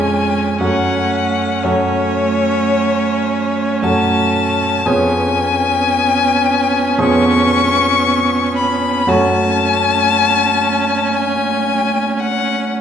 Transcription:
Already playing: F2 G#3 C#4 G#4 C#5 G#5
0.60 F#2 A3 C#4 F#4 C#5 F#5
1.63 F#2 A3 F#4 C#5
3.82 F#2 A3 F#4 C#5 A5
4.86 F2 B3 C#4 G#4 C#5 G#5
6.98 F2 B3 G#4 C#5 C#6
8.57 B5
9.07 F#2 A3 C#4 F#4 C#5 A5
11.15 G#5
12.20 F#5

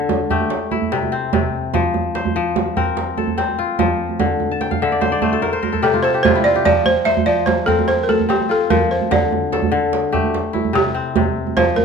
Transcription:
Already playing: D3 C4 F4 A4
0.09 djembe slap, djembe tone
0.30 A3 G4, djembe slap, djembe bass
0.40 djembe tone
0.50 djembe slap
0.71 E4, djembe tone
0.82 djembe bass
0.92 C3, djembe slap
1.03 djembe tone
1.12 C4
1.33 C3, djembe slap, djembe tone, djembe bass
1.43 djembe slap
1.74 F3, djembe slap, djembe bass
1.84 djembe slap
1.94 djembe slap, djembe tone
2.15 C5, djembe slap
2.25 djembe tone, djembe bass
2.36 F3
2.46 djembe slap
2.56 djembe slap, djembe tone
2.76 C4 A#4, djembe slap, djembe bass
2.97 djembe slap
3.18 A4, djembe tone
3.27 djembe bass
3.38 C4, djembe slap
3.48 djembe tone
3.59 F4
3.79 F3, djembe slap, djembe tone, djembe bass
3.89 djembe slap
4.09 djembe tone
4.20 D3, djembe slap, djembe bass
4.40 djembe tone
4.51 A5
4.61 G5, djembe slap
4.71 F5, djembe slap, djembe tone, djembe bass
4.82 D3 E5
4.92 D5
5.01 C5, djembe slap, djembe tone
5.12 D5, djembe slap
5.22 A3 C5, djembe bass
5.32 A4, djembe tone
5.42 A#4, djembe slap
5.53 C5, djembe slap
5.63 A#4, djembe tone
5.72 A4, djembe bass
5.82 C3 G4 A4, djembe slap
5.94 F4, djembe tone
6.03 A4 C5
6.14 G4
6.23 C3 F4 C5, djembe slap, djembe tone, djembe bass
6.35 E4, djembe bass
6.44 F4 D5, djembe slap
6.55 G4, djembe slap
6.65 F3 D5, djembe slap, djembe bass
6.76 djembe slap
6.85 C5, djembe slap, djembe tone
7.05 C5 E5, djembe slap
7.17 djembe tone, djembe bass
7.26 F3 D5
7.37 djembe slap
7.46 C5, djembe slap, djembe tone
7.66 C4 A4 A#4, djembe slap, djembe bass
7.79 djembe tone
7.88 C5, djembe slap
8.03 A#4
8.09 A4, djembe tone
8.20 djembe bass
8.29 C4 G4, djembe slap
8.40 djembe tone
8.49 F4 A4
8.70 F3 A#4, djembe slap, djembe tone, djembe bass
8.91 C5
9.01 djembe tone
9.11 D3 D5, djembe slap, djembe bass
9.22 djembe slap
9.32 djembe slap, djembe tone
9.52 A4, djembe slap
9.62 djembe tone, djembe bass
9.72 D3
9.83 djembe slap
9.93 djembe slap
10.12 A3 G4, djembe slap, djembe bass
10.24 djembe tone
10.34 djembe slap
10.53 E4, djembe tone
10.65 djembe bass
10.73 C3 G4, djembe slap
10.85 djembe tone
10.94 C4
11.16 C3, djembe slap, djembe tone, djembe bass
11.26 djembe slap
11.47 djembe tone
11.57 F3 C5, djembe slap, djembe bass
11.68 djembe slap
11.76 A#4, djembe slap, djembe tone

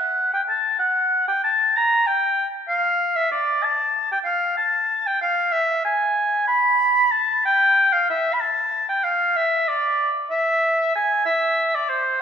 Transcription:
Already playing: F#5
0.34 G5
0.49 A5
0.79 F#5
1.28 G5
1.43 A5
1.76 A#5
2.07 G5
2.68 F5
3.16 E5
3.31 D5
3.63 A5
4.12 G5
4.24 F5
4.57 A5
5.07 G5
5.21 F5
5.52 E5
5.85 G#5
6.47 B5
7.11 A5
7.45 G5
7.92 F5
8.09 E5
8.33 B5
8.40 A5
8.89 G5
9.04 F5
9.36 E5
9.68 D5
10.30 E5
10.95 G#5
11.25 E5
11.75 D5
11.89 C5

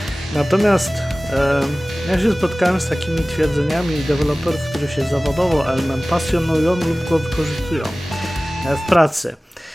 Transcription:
0.08 E1 E2 B2 E3, kick, crash
0.33 E2 B2 D5, open hi-hat
0.59 E1 E2 B2, snare, open hi-hat
0.73 snare
0.85 E1 E2 B2 E5, open hi-hat
1.11 E2 B2, kick, open hi-hat
1.25 snare
1.36 E1 E2 B2 D5, kick, open hi-hat
1.52 B4
1.62 E1 E2 B2, snare, open hi-hat
1.88 E1 E2 B2 E3, open hi-hat
2.13 E1 E2 B2 B4, kick, open hi-hat
2.39 E2 B2, open hi-hat
2.65 E1 E2 B2, snare, open hi-hat
2.92 E1 E2 B2, open hi-hat
3.17 E2 B2, kick, open hi-hat
3.32 snare
3.43 E1 E2 B2, kick, open hi-hat
3.70 B1 B2 F#3 B3, snare, open hi-hat
3.95 B1 B2 F#3 B3, open hi-hat
4.22 E1 E2 B2 E3, kick, open hi-hat
4.48 E2 B2 D5, open hi-hat
4.73 E1 E2 B2, snare, open hi-hat
4.88 snare
5.00 E1 E2 B2 E5, open hi-hat
5.25 E2 B2, kick, open hi-hat
5.40 snare
5.51 E1 E2 B2 D5, kick, open hi-hat
5.66 B4
5.78 E1 E2 B2, snare, open hi-hat
6.03 E1 E2 B2 E3, open hi-hat
6.28 E1 E2 B2 B4, kick, open hi-hat
6.55 E2 B2, open hi-hat
6.80 E1 E2 B2, snare, open hi-hat
6.95 snare
7.05 F1 E2 B2, open hi-hat
7.31 F#1 F#2 C#3 F#3, kick, open hi-hat
7.58 F#1 F#2 C#3, kick, open hi-hat
7.83 F#1 F#2 C#3 F#3, snare, open hi-hat
8.10 F#1 F#2 C#3 F#3 A5, snare
8.24 snare
8.36 E1 E2 B2 E3, kick, crash
8.62 E2 B2, open hi-hat
8.87 E1 E2 B2, snare, open hi-hat

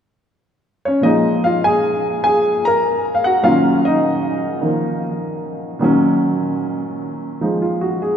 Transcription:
0.85 C#4 C#5
1.01 A#2 F3 G#3 D#4 D#5
1.44 F4 F5
1.64 G#4 G#5
2.24 G#4 G#5
2.65 A#4 A#5
3.15 F5
3.24 F#4 F#5
3.43 A#2 D#3 F#3 C#4 F4 F5
3.85 D#4 D#5
4.61 D#3 F3 A#3
5.79 A#2 D#3 F#3
5.84 C#4
7.41 F3 G#3 D#4
7.62 F4
7.81 F#4
8.02 G#4

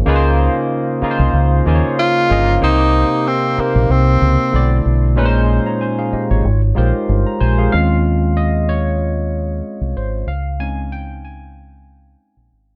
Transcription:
0.06 C#2 C#3 A#3 D#4 F4 G#4 B4
0.16 C5
1.01 C#3 A#3 D#4 F4 G#4 A#4, muted fingered electric bass stroke
1.11 C5
1.19 C2
1.33 C#2
1.65 D#2 C#3 A#3 D#4 F4 G#4 C5
1.75 C#5
1.99 F4
2.29 G1 C#3 A#3 D#4 F4 G#4 D#5
2.60 C2 C3 A#3 D#4 G4 C5
3.28 C4
3.57 C3 A#3 D#4 G4 C5, muted fingered electric bass stroke
3.75 A#1
3.90 C2 C4
4.22 C#2
4.52 B1 D3 A3 D4 E4 D5
4.86 B1
5.16 A#1 A#2 G#3 C#4 D#4 B4
5.26 C5
5.66 C#5 A#5
5.81 C5 G#5
5.99 G#4 F5
6.13 G4 D#5, muted fingered electric bass stroke
6.31 G#1 F4 C#5
6.45 G#1
6.75 A#1 G#3 D#4 F4 G4 A#4 C5
7.09 G1
7.27 A#5
7.40 A#1 C5 G#5
7.58 G#4 F5
7.72 D#2 G#3 C4 C#4 F4 F5
8.37 D#5
8.69 C#5
9.81 C2
9.96 G#1 C5
10.27 C#2 F5
10.59 G#3 C4 C#4 D#4 G#5
10.92 G5
11.25 G#5
12.37 A#1
12.52 G#1

